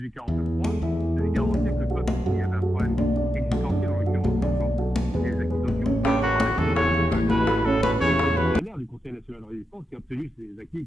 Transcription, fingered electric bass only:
0.28 0.78 E2 medium
0.82 1.32 E2 medium
1.35 2.20 B1 medium
2.26 2.76 F#2 medium
2.80 3.64 B1 medium
3.69 4.20 F#2 medium
4.24 5.08 B1 medium
5.14 5.64 E2 medium
5.68 6.52 A1 medium
6.58 7.08 E2 medium
7.11 7.96 A1 medium
8.01 8.52 E2 medium
8.55 8.59 D2 medium

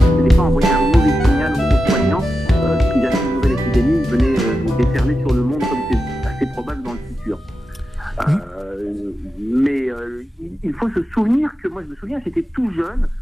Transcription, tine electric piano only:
0.00 2.43 D4 medium
0.00 2.44 E4 medium
0.00 2.45 G4 medium
0.00 2.46 B4 medium
2.46 4.62 D4 medium
2.46 4.62 E4 medium
2.46 4.63 F#4 medium
2.50 4.64 G4 medium
2.50 4.64 B4 medium
4.65 7.12 C4 medium
4.65 7.13 D4 medium
4.65 7.13 E4 medium
4.70 7.14 G4 medium
4.70 7.15 B4 medium
7.46 9.00 B3 medium
7.46 9.01 D#4 medium
7.46 9.01 F#4 medium
7.50 9.02 A4 medium
7.50 9.03 B4 medium
9.03 9.97 B3 medium
9.03 9.98 D#4 soft
9.03 9.98 F#4 soft
9.03 9.99 A4 soft
9.03 9.99 B4 medium

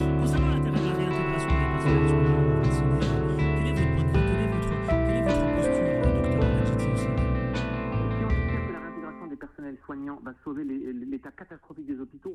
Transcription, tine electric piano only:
0.00 1.83 D3 medium
0.00 1.84 C4 medium
0.00 1.85 E4 medium
0.00 1.89 F#4 medium
1.85 4.09 D3 medium
1.85 4.10 C4 medium
1.85 4.11 E4 medium
1.91 1.96 G#4 medium
1.97 4.15 A4 medium
4.14 6.37 E3 soft
4.14 4.87 G3 medium
4.14 6.38 A3 medium
4.14 4.92 G4 medium
4.89 5.26 E4 medium
4.89 5.28 E5 medium
5.26 5.57 D4 medium
5.26 5.57 D5 medium
5.58 5.65 D5 medium
5.64 6.02 C4 medium
5.64 6.03 C5 medium
6.01 6.38 C3 soft
6.01 6.38 G3 soft
6.01 6.39 B3 medium
6.01 6.41 B4 medium
6.38 7.50 G3 soft
6.38 7.22 A3 soft
6.38 7.50 C4 soft
6.38 7.20 A4 medium
6.38 7.51 B4 soft

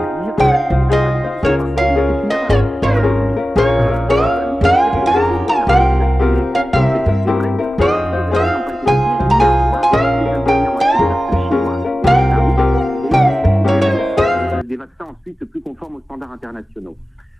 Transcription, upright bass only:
0.38 0.49 C2 medium
0.70 1.18 C2 medium
1.43 2.12 C#2 medium
2.49 2.60 G#1 medium
2.82 3.30 G#1 medium
3.56 4.25 A#1 medium
4.61 4.72 F2 medium
4.93 5.41 F2 medium
5.67 6.36 C2 medium
6.73 6.85 C2 medium
7.06 7.54 G2 medium
7.78 8.48 F2 medium
8.87 8.98 C2 medium
9.20 9.68 C2 medium
9.93 10.62 A#1 medium
10.99 11.10 F2 medium
11.32 11.80 F2 medium
12.04 12.74 C2 medium
13.11 13.22 C2 medium
13.45 13.92 G2 medium
14.18 14.61 F2 medium

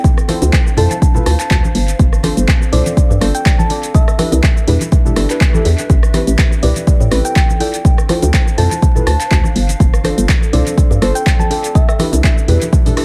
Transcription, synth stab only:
0.28 0.55 E4 medium
0.28 0.55 F4 medium
0.28 0.55 A4 medium
0.28 0.55 C5 medium
0.77 0.94 E4 medium
0.77 0.95 F4 medium
0.77 0.95 A4 medium
0.77 0.95 C5 medium
1.15 1.31 E4 medium
1.15 1.31 F4 medium
1.15 1.31 A4 medium
1.15 1.31 B4 medium
2.23 2.50 D4 medium
2.23 2.50 F4 medium
2.23 2.50 A4 medium
2.23 2.51 C5 medium
2.72 3.18 D4 medium
2.72 3.19 F4 medium
2.72 3.19 A4 medium
2.72 3.19 C5 loud
3.21 3.67 D4 loud
3.21 3.67 F4 medium
3.21 3.68 A4 medium
3.21 3.68 C5 loud
3.69 3.87 D4 medium
3.69 3.87 F4 medium
3.69 3.87 A4 medium
3.69 3.88 D5 medium
4.18 4.45 D4 medium
4.18 4.45 E4 medium
4.18 4.46 G4 medium
4.18 4.46 B4 loud
4.67 4.85 D4 medium
4.67 4.85 E4 medium
4.67 4.85 G4 medium
4.67 4.85 B4 medium
5.05 5.14 D4 medium
5.05 5.14 E4 medium
5.05 5.14 G4 medium
5.05 5.15 A4 medium
5.16 5.26 D4 loud
5.16 5.27 E4 medium
5.16 5.27 G4 medium
5.16 5.27 A4 loud
5.29 5.50 D4 medium
5.29 5.50 E4 medium
5.29 5.50 G4 medium
5.29 5.51 B4 loud
5.54 5.70 D4 loud
5.54 5.70 E4 medium
5.54 5.70 G4 medium
5.54 5.70 A4 loud
6.14 6.40 C4 medium
6.14 6.41 E4 medium
6.14 6.41 G4 medium
6.14 6.41 B4 medium
6.62 7.09 C4 medium
6.62 7.09 E4 medium
6.62 7.09 G4 medium
6.62 7.09 B4 loud
7.11 7.57 C4 loud
7.11 7.58 E4 medium
7.11 7.58 G4 medium
7.11 7.58 B4 loud
7.60 7.77 E4 medium
7.60 7.78 F4 medium
7.60 7.78 A4 medium
7.60 7.78 D5 medium
8.09 8.35 E4 medium
8.09 8.36 F4 medium
8.09 8.36 A4 medium
8.09 8.36 C5 medium
8.57 8.75 E4 medium
8.57 8.75 F4 medium
8.57 8.75 A4 medium
8.57 8.76 C5 medium
8.95 9.11 E4 medium
8.95 9.11 F4 medium
8.95 9.12 A4 medium
8.95 9.12 B4 medium
10.04 10.31 D4 medium
10.04 10.31 F4 medium
10.04 10.31 A4 medium
10.04 10.31 C5 medium
10.53 10.99 D4 medium
10.53 10.99 F4 medium
10.53 10.99 A4 medium
10.53 11.00 C5 loud
11.01 11.48 D4 loud
11.01 11.48 F4 medium
11.01 11.48 A4 medium
11.01 11.48 C5 loud
11.50 11.68 D4 medium
11.50 11.68 F4 medium
11.50 11.68 A4 medium
11.50 11.68 D5 medium
11.99 12.26 D4 medium
11.99 12.26 E4 medium
11.99 12.26 G4 medium
11.99 12.26 B4 medium
12.48 12.65 D4 medium
12.48 12.65 E4 medium
12.48 12.66 G4 medium
12.48 12.66 B4 loud
12.85 12.95 D4 medium
12.85 12.95 E4 medium
12.85 12.95 G4 medium
12.85 12.95 A4 medium
12.97 13.04 D4 loud
12.97 13.04 E4 medium
12.97 13.04 G4 medium
12.97 13.04 A4 loud

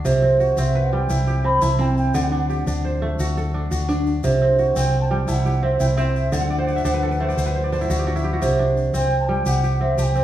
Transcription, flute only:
0.58 0.85 E5 medium
0.83 0.93 F#5 medium
0.92 1.47 G5 medium
1.45 1.64 B5 medium
1.63 1.82 A5 medium
1.80 1.97 G5 medium
1.98 2.16 G5 medium
2.14 2.67 F#5 medium
4.75 5.00 G5 loud
5.01 5.05 A5 medium
5.10 5.16 G5 medium
5.28 5.33 A5 medium
5.32 5.64 F#5 medium
5.62 5.80 E5 medium
5.80 5.86 G5 medium
5.96 6.34 E5 medium
6.32 8.07 F#5 medium
8.95 9.19 G5 medium
9.20 9.28 A5 medium
9.28 9.45 G5 medium
9.47 9.79 F#5 loud
9.81 9.97 E5 medium
9.98 10.03 A5 medium
10.02 10.24 G5 medium

